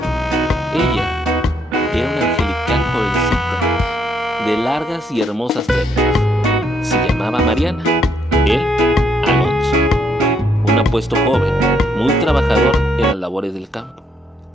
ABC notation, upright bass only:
X:1
M:4/4
L:1/8
Q:"Swing" 1/4=128
K:B
V:1 name="Upright bass" clef=bass
B,,,2 C,, B,,, D,,2 D,,2 | E,,2 D,, C,, B,,,2 ^E,,2 | z8 | B,,,2 G,,,2 B,,,2 A,,, D,, |
E,,2 D,, C,, B,,,2 A,,, =C,, | C,,2 A,,,2 G,,,2 A,,,2 | F,,,2 A,,,2 C,,2 C,,2 |]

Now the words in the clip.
Ella era una angelical jovencita de largas y hermosas trenzas. Se llamaba Mariana, él Alonso, un apuesto joven, muy trabajador en las labores del campo.